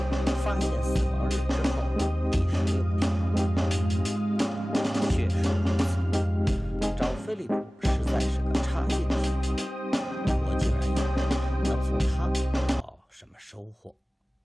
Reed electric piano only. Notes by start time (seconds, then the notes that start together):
Already playing: G3 C4 D#4 G4
0.59 G3 C4 D#4
0.64 G4
1.96 G#3 C4 D#4
2.02 G4
3.34 G#3 C4 D#4
3.39 G4
4.73 G#3 C4 D#4
4.78 G4
6.12 G#3 C4 D#4 G4
6.81 G#3 C4 D#4 G#4
7.49 G#3 C4 D#4 G4
7.83 G3 C4 D#4
7.88 G4
8.87 G3 C4 D#4
8.92 G4
10.25 G3 C4 D#4
10.30 G4
11.63 G3 C4 D#4
11.67 G4